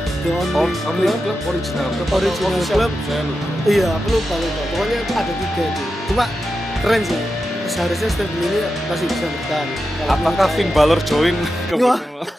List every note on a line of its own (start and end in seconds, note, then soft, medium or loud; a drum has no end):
0.06 0.36 D2 loud
0.06 0.38 D3 medium
0.06 0.39 F#3 medium
0.06 0.40 A3 medium
0.06 0.40 D4 loud
0.06 0.23 C#5 medium
0.06 kick loud
0.06 closed hi-hat loud
0.24 0.41 C5 loud
0.40 0.70 D2 medium
0.40 0.72 D3 medium
0.40 0.72 F#3 loud
0.40 0.73 A3 medium
0.40 0.73 D4 loud
0.40 2.04 D5 loud
0.40 closed hi-hat medium
0.73 1.33 A2 medium
0.73 1.05 D3 medium
0.73 1.06 F#3 medium
0.73 1.06 A3 medium
0.73 1.07 D4 medium
0.73 closed hi-hat medium
1.06 1.39 D3 medium
1.06 1.40 F#3 medium
1.06 1.40 A3 loud
1.06 1.40 D4 loud
1.06 snare loud
1.06 closed hi-hat medium
1.40 1.70 D2 medium
1.40 1.73 D3 loud
1.40 1.74 F#3 medium
1.40 1.74 A3 loud
1.40 1.74 D4 medium
1.40 closed hi-hat medium
1.74 2.04 D2 medium
1.74 2.06 D3 medium
1.74 2.06 F#3 medium
1.74 2.06 A3 medium
1.74 2.06 D4 medium
1.74 snare medium
1.91 snare medium
2.07 2.29 D2 loud
2.07 4.06 D3 medium
2.07 4.07 F#3 medium
2.07 4.07 A3 medium
2.07 4.07 D4 medium
2.07 kick loud
2.07 crash loud
2.41 2.63 D2 medium
2.41 ride medium
2.74 2.96 D2 medium
2.74 kick medium
2.74 ride medium
3.07 3.29 D2 medium
3.07 4.08 D3 medium
3.07 4.07 A3 medium
3.07 4.06 D4 medium
3.07 snare medium
3.41 3.62 C3 medium
3.41 high tom medium
3.59 mid tom medium
3.74 3.96 F#1 medium
3.74 4.07 D3 medium
3.74 4.07 A3 medium
3.74 4.06 D4 medium
3.74 mid tom loud
3.91 floor tom medium
4.07 4.72 G1 loud
4.07 4.75 G2 loud
4.07 4.73 D3 loud
4.07 4.42 G3 medium
4.07 4.42 A#3 medium
4.07 4.40 D4 loud
4.07 kick loud
4.07 crash loud
4.41 4.74 G2 medium
4.41 4.75 D3 medium
4.41 4.74 G3 medium
4.41 4.75 A#3 medium
4.41 4.76 D4 medium
4.41 4.74 D#5 medium
4.41 ride medium
4.74 5.05 G1 medium
4.74 5.07 G2 medium
4.74 5.40 D3 medium
4.74 5.09 G3 medium
4.74 5.09 A#3 medium
4.74 5.06 D4 medium
4.74 5.09 F5 medium
4.74 ride medium
5.07 5.39 G1 medium
5.07 5.41 G2 medium
5.07 5.41 D3 loud
5.07 5.41 G3 medium
5.07 5.42 A#3 medium
5.07 5.42 D4 medium
5.07 5.41 G5 loud
5.07 snare loud
5.07 ride loud
5.41 5.72 F2 loud
5.41 5.74 G2 medium
5.41 6.07 D3 medium
5.41 5.75 G3 medium
5.41 5.75 A#3 medium
5.41 5.73 D4 medium
5.41 5.77 G5 loud
5.41 ride medium
5.74 6.07 G2 medium
5.74 6.11 G2 medium
5.74 6.07 D3 loud
5.74 6.08 G3 medium
5.74 6.10 A#3 medium
5.74 6.06 D4 medium
5.74 6.09 A#5 loud
5.74 ride medium
6.08 6.72 A#1 loud
6.08 6.76 A#2 medium
6.08 6.74 D3 medium
6.08 6.43 F3 loud
6.08 6.42 A#3 loud
6.08 6.40 D4 loud
6.08 6.44 A5 loud
6.08 kick loud
6.08 ride loud
6.41 6.74 A#2 medium
6.41 6.75 F3 medium
6.41 6.76 A#3 medium
6.41 6.76 D4 medium
6.41 6.74 G5 medium
6.41 ride medium
6.75 7.06 A#1 medium
6.75 7.08 A#2 medium
6.75 7.40 D3 medium
6.75 7.10 F3 medium
6.75 7.09 A#3 medium
6.75 7.08 D4 medium
6.75 7.08 F5 loud
6.75 kick medium
6.75 ride medium
7.09 7.39 A#1 loud
7.09 7.42 A#2 medium
7.09 7.41 F3 medium
7.09 7.42 A#3 medium
7.09 7.42 D4 medium
7.09 7.81 D5 medium
7.09 snare loud
7.09 ride loud
7.42 7.73 G2 medium
7.42 7.75 A#2 medium
7.42 8.07 D3 medium
7.42 7.77 F3 medium
7.42 7.76 A#3 medium
7.42 7.74 D4 medium
7.42 ride medium
7.75 8.06 F2 medium
7.75 8.08 A#2 medium
7.75 8.08 F3 medium
7.75 8.08 A#3 medium
7.75 8.07 D4 medium
7.75 ride medium
8.09 8.72 D#2 loud
8.09 8.74 D#3 medium
8.09 8.43 F#3 medium
8.09 8.42 A#3 loud
8.09 8.42 D#4 loud
8.09 kick loud
8.09 ride loud
8.42 8.75 D#3 medium
8.42 8.75 F#3 medium
8.42 8.76 A#3 medium
8.42 8.78 D#4 medium
8.42 8.75 D5 medium
8.42 ride medium
8.75 9.06 D#2 medium
8.75 9.41 D#3 medium
8.75 9.10 F#3 medium
8.75 9.09 A#3 medium
8.75 9.08 D#4 medium
8.75 9.10 D#5 medium
8.75 ride medium
9.09 9.40 D#2 medium
9.09 9.42 D#3 medium
9.09 9.42 F#3 medium
9.09 9.42 A#3 medium
9.09 9.43 D#4 medium
9.09 9.41 F5 loud
9.09 snare loud
9.09 ride loud
9.42 9.73 C3 loud
9.42 10.07 D#3 medium
9.42 9.77 F#3 medium
9.42 9.76 A#3 medium
9.42 9.75 D#4 medium
9.42 9.78 F5 medium
9.42 ride medium
9.76 10.06 F#1 medium
9.76 10.08 D#3 medium
9.76 10.09 F#3 medium
9.76 10.08 A#3 medium
9.76 10.07 D#4 medium
9.76 10.08 A5 loud
9.76 ride medium
10.09 10.73 G#1 medium
10.09 10.76 G#2 medium
10.09 10.74 D#3 loud
10.09 10.44 G#3 medium
10.09 10.42 C4 medium
10.09 10.41 D#4 medium
10.09 10.43 G5 loud
10.09 kick loud
10.09 ride loud
10.42 10.74 G#2 loud
10.42 10.75 D#3 medium
10.42 10.75 G#3 medium
10.42 10.76 C4 medium
10.42 10.77 D#4 medium
10.42 10.78 F5 medium
10.42 ride medium
10.76 11.06 G#1 medium
10.76 11.08 G#2 medium
10.76 11.41 D#3 medium
10.76 11.10 G#3 medium
10.76 11.09 C4 medium
10.76 11.08 D#4 medium
10.76 11.08 D#5 medium
10.76 kick medium
10.76 ride medium
11.09 11.40 G#1 medium
11.09 11.41 G#2 medium
11.09 11.41 D#3 medium
11.09 11.42 G#3 medium
11.09 11.43 C4 medium
11.09 11.44 D#4 medium
11.09 11.71 C5 medium
11.09 snare loud
11.09 ride loud
11.42 11.71 F2 medium
11.42 11.71 G#2 medium
11.42 11.71 D#3 medium
11.42 11.71 G#3 medium
11.42 11.71 C4 medium
11.42 11.71 D#4 medium
11.42 ride medium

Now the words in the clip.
The Only, Or- only Club. club, original club Original atau official club. club? Saya lupa ya. Iya, aku lupa lupa. Pokoknya ada tiga itu. Cuma keren sih. Seharusnya stable ini pasti bisa bertahan. Kalau menurut Apakah. Finn Balor join ke